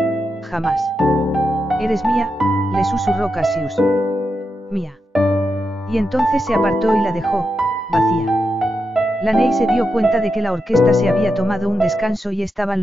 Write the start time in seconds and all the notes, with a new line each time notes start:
Already playing: A2 G3 C4 E4 E5
0.64 G5
0.99 D2 F#3 C4 D4 A5
1.34 G5
1.70 F#5
2.05 A5
2.40 G2 B5
2.74 G5
3.07 F#5
3.42 E5
3.78 G3 B3 D4 B4
5.15 G2 D5
6.19 A5
6.47 C#6
6.54 G3 B3 E4 B5
6.88 A5
7.24 G5
7.59 B5
7.93 A2 A5
8.27 G5
8.61 F#5
8.96 E5
9.33 G3 C#4 E4 G5
9.69 F#5
10.03 E5
10.73 B2 F#3 B3 D4 B4
11.09 D5
11.80 E5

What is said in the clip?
Jamás. Eres mía, le susurró Cassius. Mía. Y entonces se apartó y la dejó, vacía. Laney se dio cuenta de que la orquesta se había tomado un descanso y estaban